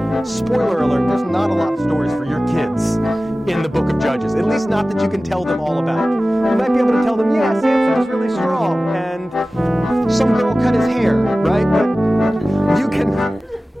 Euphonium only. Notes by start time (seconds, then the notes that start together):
Already playing: E3
0.14 C4
0.28 A3
0.61 G3
0.78 B3
1.26 E4
1.77 D4
2.26 B3
2.76 A3
3.73 F#3
4.03 B3
4.19 A3
4.66 G3
5.66 E3
6.00 B3
6.16 A3
6.50 G3
6.67 B3
7.15 A3
7.41 G3
7.62 C4
7.95 B3
8.12 A3
8.36 F#3
8.58 E3
9.56 E3
9.88 B3
10.05 A3
10.38 G#3
10.54 B3
11.01 A3
11.27 G3
11.48 F#3
11.79 B3
11.95 A3
12.32 A3
12.43 G3
12.68 D2
12.82 A2
12.90 G2